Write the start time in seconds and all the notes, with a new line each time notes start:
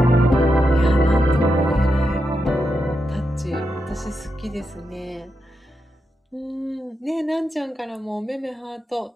Already playing: B1 D3 F3 A3 B3 D4 F4 G4 D5
0.30 C2 C3 D3 E3 C4 E4 G4 B4
0.34 B4 D5
0.70 F#4
1.06 G4
1.38 E2 D3 E3 C4 D4 E4 G4 B4 E5
1.75 C2
2.10 C#2
2.45 D2 C3 D3 E3 F#3 C4 E4 F#4 B4 D5
3.51 F#2 C4 E4 F#4 A4 B4 E5
3.89 F1
4.24 F#1 F#4
4.58 G1 G2 E3 A3 B3 D4 E4 G4 B4 E5
5.66 B1 D4 E4 G4 B4 E5
6.03 F1
6.40 F#1